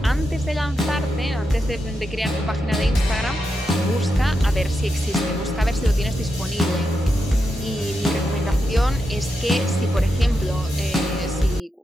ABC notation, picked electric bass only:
X:1
M:4/4
L:1/8
Q:"Swing" 1/4=83
K:Bm
V:1 name="Picked electric bass" clef=bass
D,,2 D,,2 A,,,2 D,,2 | B,,,2 F,,2 D,,2 A,,,2 | B,,,2 E,, G,, A,, G,, D,, A,,, | B,,,2 F,,2 D,,2 A,,,2 |]